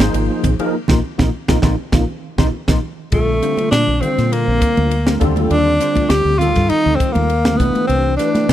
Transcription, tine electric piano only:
0.00 F3 A#3 D#4 G#4 C5
0.59 F3 A#3 D#4 G#4 A#4
0.89 A#3 D#4 F4
1.18 A#3 D#4 F4
1.49 A#3 D#4 F4
1.63 A#3 D#4 F4
1.93 A#3 D#4 F4
2.38 A#3 D#4 F4
2.68 A#3 D#4 F4
3.12 D3 G3 C4 F4 A4
3.42 D3 G3 C4 F4 C5
4.01 D3 G3 C4 F4 C5
5.06 D3 G3 C4 F4 A#4
5.20 D3 G3 C4 F4 A4
5.80 D3 G3 C4 F4 C5
6.41 D#3 G3 C4 F4 A4
7.45 D3 G3 C4 F4 A#4
7.60 E3 A3 D4 G4 B4
8.19 E3 A3 D4 G4 B4

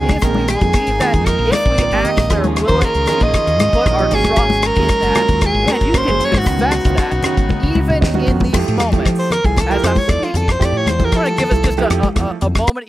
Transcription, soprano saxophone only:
Already playing: G#4
0.24 A#4
0.50 G#4
1.26 A#4
1.52 D5
2.05 D#5
2.68 C5
2.85 A#4
3.23 D#5
4.15 G#4
4.67 A#4
5.46 G#4
5.72 A#4
5.98 C5
6.25 C#5
6.38 F#4
9.19 C5
9.32 A#4
9.46 G#4
9.61 A4
9.72 A#4
9.84 C5
9.99 C#5
10.10 D5
10.24 F4
10.37 A4
10.52 C5
10.65 D5
10.77 C#5
10.90 C5
11.05 A#4
11.18 A4

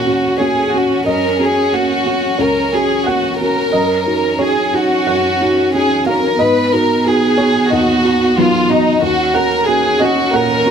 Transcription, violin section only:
Already playing: F#4
0.39 G#4
0.73 F#4
1.07 A#4
1.40 G#4
1.74 F#4
2.42 A#4
2.74 G#4
3.07 F#4
3.40 A#4
4.42 G#4
4.74 F#4
5.75 G#4
6.06 A#4
6.40 B4
6.73 A#4
7.05 G#4
7.71 F#4
8.38 F4
8.71 D#4
9.04 F#4
9.35 A#4
9.67 G#4
10.01 F#4
10.34 A#4

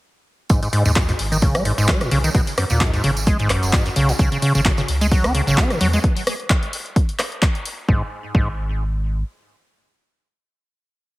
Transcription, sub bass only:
0.50 G#1
0.86 D#2
1.19 G#1
1.78 D#1
2.11 B1
2.35 G#1
2.70 D#2
3.04 G#1
3.63 D#1
3.96 B1
4.19 C#2
4.55 G#1
4.88 C#2
5.47 G#1
5.81 E2
7.88 G#1
8.35 G#1

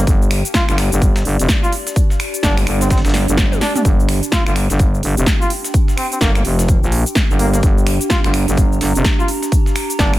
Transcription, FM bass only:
0.07 G1
0.69 G1
0.92 G1
1.25 G1
1.39 F1
2.43 G1
2.67 G1
3.05 G1
3.28 G1
3.85 G1
4.46 G1
4.70 G1
5.03 G1
5.17 F1
6.21 G1
6.45 F1
6.83 A#1
7.30 G1
7.63 G1
8.24 G1
8.48 G1
8.81 G1
8.95 F1
9.99 G1

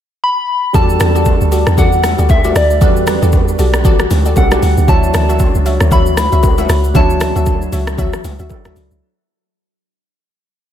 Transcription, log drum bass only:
0.74 E2
1.00 E2
1.41 D2
1.67 E2
1.78 E2
2.19 D2
2.55 D2
2.81 E2
3.22 E2
3.59 B1
4.11 D2
4.37 B1
4.62 D2
4.77 D2
4.88 D2
5.14 D2
5.55 C#2
5.81 D2
5.92 D2
6.32 C#2
6.69 C#2
6.95 D2
7.36 D2
7.72 C#2
7.98 D2
8.24 C#2
8.39 D2
8.65 D2
8.76 C#2
8.91 C#2

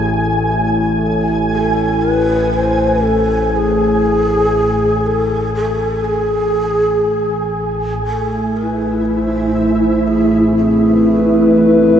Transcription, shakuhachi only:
1.53 A4
2.02 B4
2.53 C5
3.04 A4
3.56 G#4
5.06 A4
5.55 A4
6.05 G#4
8.07 A4
8.56 B4
9.05 B4
9.19 C5
10.07 G#4
10.56 G#4
11.56 A4

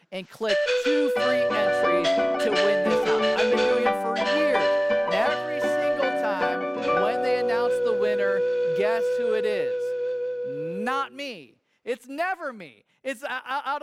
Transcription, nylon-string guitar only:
1.16 B2
1.50 B3 D4 F#4
1.82 F#2
2.16 B3 D4 F#4
2.50 D3
2.84 A3 D4 F#4
3.18 A2
3.51 A3 D4 F#4
3.87 G2
4.20 B3 D4 G4
4.54 D3
4.89 B3 D4 G4
5.26 B2
5.63 B3 D4 F#4
6.00 F#2
6.39 B3 D4 F#4
6.74 B2 F#3
6.80 B3 D4
6.87 F#4

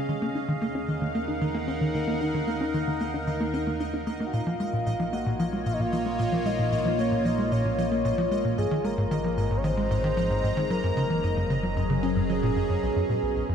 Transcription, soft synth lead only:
4.26 F#5
4.33 F5
5.13 F#5
5.40 F5
5.66 F5
5.73 D#5
5.80 F5
6.46 D#5
6.99 C#5
7.25 D#5
7.52 C#5
8.58 G#4
8.85 A#4
9.57 C#5
9.64 C5
10.70 A#4
12.83 B4

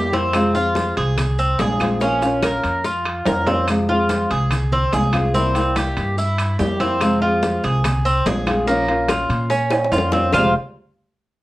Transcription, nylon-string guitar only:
Already playing: G3 A#3 E4 G4
0.13 G3 A#3 E4 G4
0.34 C3 F3 G#3 C4 F4
0.55 F3 G#3 C4 F4
1.17 muted nylon-string guitar stroke
1.59 F3 G#3 C4 F4
1.80 F3 G#3 C4 F4
2.01 F3 A#3 C#4 F4
2.22 A#3 C#4 F4
2.84 muted nylon-string guitar stroke
3.26 F3 A#3 C#4 F4
3.47 A#3 C#4 F4
3.68 C3 F3 G#3 C4 F4
3.89 F3 G#3 C4 F4
4.51 muted nylon-string guitar stroke
4.93 F3 G#3 C4 F4
5.13 F3 G#3 C4 F4
5.35 C3 G3 A#3 E4 G4
5.55 G3 A#3 E4 G4
6.18 muted nylon-string guitar stroke
6.59 G3 A#3 E4 G4
6.80 G3 A#3 E4 G4
7.00 C3 F3 G#3 C4 F4
7.22 F3 G#3 C4 F4
7.84 muted nylon-string guitar stroke
8.26 F3 G#3 C4 F4
8.47 F3 G#3 C4 F4
8.67 F3 A#3 C#4 F4
8.89 A#3 C#4 F4
9.51 muted nylon-string guitar stroke
9.92 F3 A#3 C#4 F4
10.13 A#3 C#4 F4
10.34 F2 C3 F3 G#3 C4 F4

